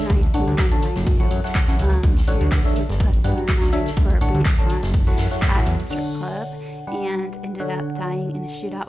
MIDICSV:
0, 0, Header, 1, 4, 480
1, 0, Start_track
1, 0, Key_signature, 2, "major"
1, 0, Tempo, 483871
1, 98, Time_signature, 4, 2, 24, 8
1, 8762, End_track
2, 0, Start_track
2, 0, Title_t, "FM electric piano"
2, 0, Program_c, 0, 5
2, 337, Note_on_c, 0, 62, 85
2, 338, Note_on_c, 0, 50, 91
2, 338, Note_on_c, 0, 69, 83
2, 338, Note_on_c, 0, 73, 82
2, 338, Note_on_c, 0, 78, 97
2, 510, Note_off_c, 0, 50, 0
2, 510, Note_off_c, 0, 62, 0
2, 510, Note_off_c, 0, 69, 0
2, 510, Note_off_c, 0, 73, 0
2, 510, Note_off_c, 0, 78, 0
2, 710, Note_on_c, 0, 50, 76
2, 710, Note_on_c, 0, 62, 69
2, 710, Note_on_c, 0, 69, 69
2, 710, Note_on_c, 0, 73, 68
2, 710, Note_on_c, 0, 81, 83
2, 867, Note_off_c, 0, 50, 0
2, 867, Note_off_c, 0, 62, 0
2, 867, Note_off_c, 0, 69, 0
2, 867, Note_off_c, 0, 73, 0
2, 867, Note_off_c, 0, 81, 0
2, 1190, Note_on_c, 0, 54, 87
2, 1190, Note_on_c, 0, 64, 76
2, 1190, Note_on_c, 0, 69, 75
2, 1190, Note_on_c, 0, 73, 76
2, 1190, Note_on_c, 0, 78, 91
2, 1398, Note_off_c, 0, 54, 0
2, 1398, Note_off_c, 0, 64, 0
2, 1398, Note_off_c, 0, 69, 0
2, 1398, Note_off_c, 0, 73, 0
2, 1398, Note_off_c, 0, 78, 0
2, 1430, Note_on_c, 0, 54, 72
2, 1430, Note_on_c, 0, 64, 69
2, 1430, Note_on_c, 0, 69, 68
2, 1430, Note_on_c, 0, 73, 68
2, 1430, Note_on_c, 0, 78, 85
2, 1587, Note_off_c, 0, 54, 0
2, 1587, Note_off_c, 0, 64, 0
2, 1587, Note_off_c, 0, 69, 0
2, 1587, Note_off_c, 0, 73, 0
2, 1587, Note_off_c, 0, 78, 0
2, 1670, Note_on_c, 0, 54, 79
2, 1670, Note_on_c, 0, 64, 75
2, 1670, Note_on_c, 0, 69, 72
2, 1670, Note_on_c, 0, 73, 73
2, 1670, Note_on_c, 0, 78, 89
2, 1931, Note_off_c, 0, 54, 0
2, 1931, Note_off_c, 0, 64, 0
2, 1931, Note_off_c, 0, 69, 0
2, 1931, Note_off_c, 0, 73, 0
2, 1931, Note_off_c, 0, 78, 0
2, 2258, Note_on_c, 0, 50, 84
2, 2258, Note_on_c, 0, 62, 83
2, 2258, Note_on_c, 0, 69, 79
2, 2258, Note_on_c, 0, 73, 79
2, 2258, Note_on_c, 0, 78, 96
2, 2598, Note_off_c, 0, 50, 0
2, 2598, Note_off_c, 0, 62, 0
2, 2598, Note_off_c, 0, 69, 0
2, 2598, Note_off_c, 0, 73, 0
2, 2598, Note_off_c, 0, 78, 0
2, 2630, Note_on_c, 0, 50, 86
2, 2630, Note_on_c, 0, 62, 80
2, 2630, Note_on_c, 0, 69, 80
2, 2630, Note_on_c, 0, 73, 78
2, 2630, Note_on_c, 0, 76, 92
2, 2787, Note_off_c, 0, 50, 0
2, 2787, Note_off_c, 0, 62, 0
2, 2787, Note_off_c, 0, 69, 0
2, 2787, Note_off_c, 0, 73, 0
2, 2787, Note_off_c, 0, 76, 0
2, 3217, Note_on_c, 0, 55, 80
2, 3217, Note_on_c, 0, 67, 73
2, 3218, Note_on_c, 0, 62, 76
2, 3218, Note_on_c, 0, 71, 73
2, 3218, Note_on_c, 0, 78, 87
2, 3390, Note_off_c, 0, 55, 0
2, 3390, Note_off_c, 0, 62, 0
2, 3390, Note_off_c, 0, 67, 0
2, 3390, Note_off_c, 0, 71, 0
2, 3390, Note_off_c, 0, 78, 0
2, 3697, Note_on_c, 0, 50, 95
2, 3698, Note_on_c, 0, 62, 83
2, 3698, Note_on_c, 0, 69, 82
2, 3698, Note_on_c, 0, 73, 83
2, 3698, Note_on_c, 0, 76, 101
2, 3870, Note_off_c, 0, 50, 0
2, 3870, Note_off_c, 0, 62, 0
2, 3870, Note_off_c, 0, 69, 0
2, 3870, Note_off_c, 0, 73, 0
2, 3870, Note_off_c, 0, 76, 0
2, 4177, Note_on_c, 0, 69, 87
2, 4178, Note_on_c, 0, 50, 90
2, 4178, Note_on_c, 0, 62, 82
2, 4178, Note_on_c, 0, 73, 86
2, 4178, Note_on_c, 0, 78, 102
2, 4350, Note_off_c, 0, 50, 0
2, 4350, Note_off_c, 0, 62, 0
2, 4350, Note_off_c, 0, 69, 0
2, 4350, Note_off_c, 0, 73, 0
2, 4350, Note_off_c, 0, 78, 0
2, 4550, Note_on_c, 0, 50, 74
2, 4550, Note_on_c, 0, 62, 71
2, 4550, Note_on_c, 0, 69, 70
2, 4550, Note_on_c, 0, 73, 71
2, 4550, Note_on_c, 0, 81, 80
2, 4707, Note_off_c, 0, 50, 0
2, 4707, Note_off_c, 0, 62, 0
2, 4707, Note_off_c, 0, 69, 0
2, 4707, Note_off_c, 0, 73, 0
2, 4707, Note_off_c, 0, 81, 0
2, 5029, Note_on_c, 0, 78, 94
2, 5030, Note_on_c, 0, 54, 83
2, 5030, Note_on_c, 0, 64, 74
2, 5030, Note_on_c, 0, 69, 74
2, 5030, Note_on_c, 0, 73, 74
2, 5238, Note_off_c, 0, 54, 0
2, 5238, Note_off_c, 0, 64, 0
2, 5238, Note_off_c, 0, 69, 0
2, 5238, Note_off_c, 0, 73, 0
2, 5238, Note_off_c, 0, 78, 0
2, 5269, Note_on_c, 0, 54, 77
2, 5269, Note_on_c, 0, 69, 70
2, 5269, Note_on_c, 0, 73, 72
2, 5269, Note_on_c, 0, 78, 83
2, 5270, Note_on_c, 0, 64, 72
2, 5427, Note_off_c, 0, 54, 0
2, 5427, Note_off_c, 0, 64, 0
2, 5427, Note_off_c, 0, 69, 0
2, 5427, Note_off_c, 0, 73, 0
2, 5427, Note_off_c, 0, 78, 0
2, 5510, Note_on_c, 0, 54, 82
2, 5510, Note_on_c, 0, 64, 74
2, 5510, Note_on_c, 0, 69, 74
2, 5510, Note_on_c, 0, 73, 72
2, 5510, Note_on_c, 0, 78, 91
2, 5771, Note_off_c, 0, 54, 0
2, 5771, Note_off_c, 0, 64, 0
2, 5771, Note_off_c, 0, 69, 0
2, 5771, Note_off_c, 0, 73, 0
2, 5771, Note_off_c, 0, 78, 0
2, 5857, Note_on_c, 0, 50, 72
2, 5857, Note_on_c, 0, 62, 67
2, 5857, Note_on_c, 0, 69, 65
2, 5857, Note_on_c, 0, 73, 64
2, 5857, Note_on_c, 0, 78, 74
2, 6791, Note_off_c, 0, 69, 0
2, 6792, Note_off_c, 0, 50, 0
2, 6792, Note_off_c, 0, 62, 0
2, 6792, Note_off_c, 0, 73, 0
2, 6792, Note_off_c, 0, 78, 0
2, 6818, Note_on_c, 0, 55, 74
2, 6818, Note_on_c, 0, 62, 64
2, 6818, Note_on_c, 0, 67, 64
2, 6818, Note_on_c, 0, 71, 64
2, 6818, Note_on_c, 0, 78, 75
2, 7512, Note_off_c, 0, 55, 0
2, 7512, Note_off_c, 0, 62, 0
2, 7512, Note_off_c, 0, 67, 0
2, 7512, Note_off_c, 0, 71, 0
2, 7512, Note_off_c, 0, 78, 0
2, 7538, Note_on_c, 0, 50, 73
2, 7538, Note_on_c, 0, 62, 62
2, 7538, Note_on_c, 0, 69, 67
2, 7538, Note_on_c, 0, 73, 66
2, 7538, Note_on_c, 0, 78, 73
2, 8712, Note_off_c, 0, 50, 0
2, 8712, Note_off_c, 0, 62, 0
2, 8712, Note_off_c, 0, 69, 0
2, 8712, Note_off_c, 0, 73, 0
2, 8712, Note_off_c, 0, 78, 0
2, 8762, End_track
3, 0, Start_track
3, 0, Title_t, "Analog synth bass"
3, 0, Program_c, 1, 38
3, 98, Note_on_c, 1, 38, 95
3, 278, Note_off_c, 1, 38, 0
3, 337, Note_on_c, 1, 33, 86
3, 433, Note_off_c, 1, 33, 0
3, 470, Note_on_c, 1, 38, 102
3, 548, Note_off_c, 1, 38, 0
3, 950, Note_on_c, 1, 30, 87
3, 1250, Note_off_c, 1, 30, 0
3, 1297, Note_on_c, 1, 42, 77
3, 1393, Note_off_c, 1, 42, 0
3, 1669, Note_on_c, 1, 49, 90
3, 1748, Note_off_c, 1, 49, 0
3, 1778, Note_on_c, 1, 37, 83
3, 1958, Note_off_c, 1, 37, 0
3, 2018, Note_on_c, 1, 38, 99
3, 2198, Note_off_c, 1, 38, 0
3, 2257, Note_on_c, 1, 33, 86
3, 2353, Note_off_c, 1, 33, 0
3, 2390, Note_on_c, 1, 38, 101
3, 2468, Note_off_c, 1, 38, 0
3, 2870, Note_on_c, 1, 31, 87
3, 3170, Note_off_c, 1, 31, 0
3, 3218, Note_on_c, 1, 43, 83
3, 3314, Note_off_c, 1, 43, 0
3, 3589, Note_on_c, 1, 38, 89
3, 3668, Note_off_c, 1, 38, 0
3, 3938, Note_on_c, 1, 38, 91
3, 4118, Note_off_c, 1, 38, 0
3, 4178, Note_on_c, 1, 33, 94
3, 4273, Note_off_c, 1, 33, 0
3, 4310, Note_on_c, 1, 38, 101
3, 4388, Note_off_c, 1, 38, 0
3, 4790, Note_on_c, 1, 30, 88
3, 5090, Note_off_c, 1, 30, 0
3, 5137, Note_on_c, 1, 42, 80
3, 5233, Note_off_c, 1, 42, 0
3, 5378, Note_on_c, 1, 30, 107
3, 5473, Note_off_c, 1, 30, 0
3, 5509, Note_on_c, 1, 45, 84
3, 5588, Note_off_c, 1, 45, 0
3, 5617, Note_on_c, 1, 40, 100
3, 5713, Note_off_c, 1, 40, 0
3, 8762, End_track
4, 0, Start_track
4, 0, Title_t, "Drums"
4, 94, Note_on_c, 9, 42, 88
4, 98, Note_off_c, 9, 42, 0
4, 98, Note_on_c, 9, 36, 113
4, 98, Note_on_c, 9, 42, 94
4, 197, Note_off_c, 9, 36, 0
4, 197, Note_off_c, 9, 42, 0
4, 226, Note_on_c, 9, 42, 50
4, 230, Note_off_c, 9, 42, 0
4, 230, Note_on_c, 9, 42, 38
4, 329, Note_off_c, 9, 42, 0
4, 332, Note_on_c, 9, 42, 60
4, 337, Note_on_c, 9, 46, 102
4, 431, Note_off_c, 9, 42, 0
4, 436, Note_off_c, 9, 46, 0
4, 470, Note_on_c, 9, 42, 37
4, 569, Note_off_c, 9, 42, 0
4, 578, Note_on_c, 9, 36, 113
4, 578, Note_on_c, 9, 39, 105
4, 578, Note_on_c, 9, 42, 93
4, 579, Note_on_c, 9, 38, 120
4, 580, Note_off_c, 9, 42, 0
4, 580, Note_on_c, 9, 42, 87
4, 677, Note_off_c, 9, 36, 0
4, 678, Note_off_c, 9, 38, 0
4, 678, Note_off_c, 9, 39, 0
4, 679, Note_off_c, 9, 42, 0
4, 710, Note_on_c, 9, 42, 41
4, 809, Note_off_c, 9, 42, 0
4, 818, Note_on_c, 9, 46, 85
4, 821, Note_on_c, 9, 42, 69
4, 917, Note_off_c, 9, 46, 0
4, 920, Note_off_c, 9, 42, 0
4, 946, Note_on_c, 9, 38, 60
4, 949, Note_on_c, 9, 42, 38
4, 1045, Note_off_c, 9, 38, 0
4, 1048, Note_off_c, 9, 42, 0
4, 1056, Note_on_c, 9, 46, 87
4, 1057, Note_on_c, 9, 42, 96
4, 1058, Note_on_c, 9, 36, 108
4, 1155, Note_off_c, 9, 46, 0
4, 1157, Note_off_c, 9, 36, 0
4, 1157, Note_off_c, 9, 42, 0
4, 1190, Note_on_c, 9, 42, 39
4, 1289, Note_off_c, 9, 42, 0
4, 1298, Note_on_c, 9, 46, 98
4, 1300, Note_on_c, 9, 42, 68
4, 1397, Note_off_c, 9, 46, 0
4, 1399, Note_off_c, 9, 42, 0
4, 1430, Note_on_c, 9, 42, 37
4, 1435, Note_on_c, 9, 38, 50
4, 1529, Note_off_c, 9, 42, 0
4, 1534, Note_off_c, 9, 38, 0
4, 1534, Note_on_c, 9, 38, 106
4, 1537, Note_on_c, 9, 42, 89
4, 1538, Note_on_c, 9, 36, 117
4, 1538, Note_on_c, 9, 39, 114
4, 1541, Note_off_c, 9, 42, 0
4, 1541, Note_on_c, 9, 42, 90
4, 1633, Note_off_c, 9, 38, 0
4, 1637, Note_off_c, 9, 36, 0
4, 1637, Note_off_c, 9, 39, 0
4, 1640, Note_off_c, 9, 42, 0
4, 1663, Note_on_c, 9, 38, 44
4, 1670, Note_on_c, 9, 42, 39
4, 1762, Note_off_c, 9, 38, 0
4, 1769, Note_off_c, 9, 42, 0
4, 1776, Note_on_c, 9, 42, 68
4, 1777, Note_on_c, 9, 46, 81
4, 1876, Note_off_c, 9, 42, 0
4, 1877, Note_off_c, 9, 46, 0
4, 1905, Note_on_c, 9, 42, 44
4, 1910, Note_off_c, 9, 42, 0
4, 1910, Note_on_c, 9, 42, 37
4, 2009, Note_off_c, 9, 42, 0
4, 2018, Note_on_c, 9, 36, 114
4, 2018, Note_on_c, 9, 42, 97
4, 2020, Note_off_c, 9, 42, 0
4, 2020, Note_on_c, 9, 42, 92
4, 2117, Note_off_c, 9, 36, 0
4, 2119, Note_off_c, 9, 42, 0
4, 2150, Note_on_c, 9, 42, 42
4, 2153, Note_on_c, 9, 38, 52
4, 2249, Note_off_c, 9, 42, 0
4, 2253, Note_off_c, 9, 38, 0
4, 2257, Note_on_c, 9, 46, 98
4, 2261, Note_on_c, 9, 42, 67
4, 2357, Note_off_c, 9, 46, 0
4, 2360, Note_off_c, 9, 42, 0
4, 2390, Note_on_c, 9, 42, 39
4, 2489, Note_off_c, 9, 42, 0
4, 2492, Note_on_c, 9, 38, 126
4, 2495, Note_on_c, 9, 42, 85
4, 2497, Note_off_c, 9, 42, 0
4, 2497, Note_on_c, 9, 42, 92
4, 2498, Note_on_c, 9, 36, 110
4, 2498, Note_on_c, 9, 39, 111
4, 2592, Note_off_c, 9, 38, 0
4, 2597, Note_off_c, 9, 36, 0
4, 2597, Note_off_c, 9, 39, 0
4, 2597, Note_off_c, 9, 42, 0
4, 2629, Note_on_c, 9, 38, 36
4, 2629, Note_on_c, 9, 42, 41
4, 2728, Note_off_c, 9, 38, 0
4, 2729, Note_off_c, 9, 42, 0
4, 2738, Note_on_c, 9, 46, 88
4, 2740, Note_on_c, 9, 42, 69
4, 2837, Note_off_c, 9, 46, 0
4, 2839, Note_off_c, 9, 42, 0
4, 2870, Note_on_c, 9, 42, 39
4, 2877, Note_on_c, 9, 38, 38
4, 2969, Note_off_c, 9, 42, 0
4, 2977, Note_off_c, 9, 38, 0
4, 2977, Note_on_c, 9, 42, 84
4, 2978, Note_off_c, 9, 42, 0
4, 2978, Note_on_c, 9, 36, 112
4, 2978, Note_on_c, 9, 42, 95
4, 3077, Note_off_c, 9, 36, 0
4, 3077, Note_off_c, 9, 42, 0
4, 3110, Note_on_c, 9, 42, 40
4, 3112, Note_off_c, 9, 42, 0
4, 3112, Note_on_c, 9, 42, 47
4, 3211, Note_off_c, 9, 42, 0
4, 3218, Note_on_c, 9, 46, 97
4, 3221, Note_on_c, 9, 42, 67
4, 3317, Note_off_c, 9, 46, 0
4, 3320, Note_off_c, 9, 42, 0
4, 3350, Note_on_c, 9, 42, 39
4, 3449, Note_off_c, 9, 42, 0
4, 3453, Note_on_c, 9, 38, 118
4, 3458, Note_on_c, 9, 36, 105
4, 3458, Note_on_c, 9, 39, 109
4, 3458, Note_on_c, 9, 42, 96
4, 3464, Note_off_c, 9, 42, 0
4, 3464, Note_on_c, 9, 42, 82
4, 3552, Note_off_c, 9, 38, 0
4, 3557, Note_off_c, 9, 36, 0
4, 3558, Note_off_c, 9, 39, 0
4, 3564, Note_off_c, 9, 42, 0
4, 3589, Note_on_c, 9, 38, 52
4, 3590, Note_on_c, 9, 42, 42
4, 3688, Note_off_c, 9, 38, 0
4, 3689, Note_off_c, 9, 42, 0
4, 3698, Note_on_c, 9, 46, 83
4, 3702, Note_on_c, 9, 42, 61
4, 3797, Note_off_c, 9, 46, 0
4, 3801, Note_off_c, 9, 42, 0
4, 3830, Note_on_c, 9, 42, 40
4, 3833, Note_on_c, 9, 38, 50
4, 3929, Note_off_c, 9, 42, 0
4, 3933, Note_off_c, 9, 38, 0
4, 3937, Note_on_c, 9, 42, 90
4, 3938, Note_off_c, 9, 42, 0
4, 3938, Note_on_c, 9, 36, 113
4, 3938, Note_on_c, 9, 42, 102
4, 4037, Note_off_c, 9, 36, 0
4, 4037, Note_off_c, 9, 42, 0
4, 4066, Note_on_c, 9, 42, 50
4, 4070, Note_off_c, 9, 42, 0
4, 4070, Note_on_c, 9, 42, 41
4, 4169, Note_off_c, 9, 42, 0
4, 4177, Note_on_c, 9, 42, 65
4, 4178, Note_on_c, 9, 46, 103
4, 4277, Note_off_c, 9, 42, 0
4, 4277, Note_off_c, 9, 46, 0
4, 4310, Note_on_c, 9, 42, 40
4, 4409, Note_off_c, 9, 42, 0
4, 4413, Note_on_c, 9, 38, 115
4, 4418, Note_on_c, 9, 36, 120
4, 4418, Note_on_c, 9, 42, 92
4, 4419, Note_off_c, 9, 42, 0
4, 4419, Note_on_c, 9, 39, 113
4, 4419, Note_on_c, 9, 42, 80
4, 4512, Note_off_c, 9, 38, 0
4, 4517, Note_off_c, 9, 36, 0
4, 4518, Note_off_c, 9, 39, 0
4, 4518, Note_off_c, 9, 42, 0
4, 4550, Note_on_c, 9, 42, 42
4, 4649, Note_off_c, 9, 42, 0
4, 4658, Note_on_c, 9, 46, 91
4, 4662, Note_on_c, 9, 42, 72
4, 4757, Note_off_c, 9, 46, 0
4, 4761, Note_off_c, 9, 42, 0
4, 4789, Note_on_c, 9, 38, 58
4, 4790, Note_on_c, 9, 42, 40
4, 4889, Note_off_c, 9, 38, 0
4, 4889, Note_off_c, 9, 42, 0
4, 4897, Note_on_c, 9, 46, 73
4, 4898, Note_on_c, 9, 36, 115
4, 4898, Note_on_c, 9, 42, 93
4, 4996, Note_off_c, 9, 46, 0
4, 4997, Note_off_c, 9, 36, 0
4, 4997, Note_off_c, 9, 42, 0
4, 5031, Note_on_c, 9, 42, 41
4, 5130, Note_off_c, 9, 42, 0
4, 5132, Note_on_c, 9, 42, 75
4, 5136, Note_on_c, 9, 38, 108
4, 5138, Note_on_c, 9, 46, 97
4, 5232, Note_off_c, 9, 42, 0
4, 5235, Note_off_c, 9, 38, 0
4, 5237, Note_off_c, 9, 46, 0
4, 5269, Note_on_c, 9, 38, 48
4, 5270, Note_on_c, 9, 42, 39
4, 5368, Note_off_c, 9, 38, 0
4, 5369, Note_off_c, 9, 42, 0
4, 5378, Note_on_c, 9, 36, 111
4, 5378, Note_on_c, 9, 42, 99
4, 5379, Note_on_c, 9, 39, 120
4, 5380, Note_off_c, 9, 42, 0
4, 5380, Note_on_c, 9, 38, 127
4, 5380, Note_on_c, 9, 42, 85
4, 5477, Note_off_c, 9, 36, 0
4, 5478, Note_off_c, 9, 39, 0
4, 5479, Note_off_c, 9, 38, 0
4, 5479, Note_off_c, 9, 42, 0
4, 5510, Note_on_c, 9, 42, 41
4, 5515, Note_on_c, 9, 38, 39
4, 5609, Note_off_c, 9, 42, 0
4, 5614, Note_off_c, 9, 38, 0
4, 5618, Note_on_c, 9, 46, 83
4, 5621, Note_on_c, 9, 42, 71
4, 5717, Note_off_c, 9, 46, 0
4, 5720, Note_off_c, 9, 42, 0
4, 5749, Note_on_c, 9, 42, 42
4, 5750, Note_off_c, 9, 42, 0
4, 5750, Note_on_c, 9, 42, 41
4, 5849, Note_off_c, 9, 42, 0
4, 5858, Note_on_c, 9, 49, 76
4, 5957, Note_off_c, 9, 49, 0
4, 8762, End_track
0, 0, End_of_file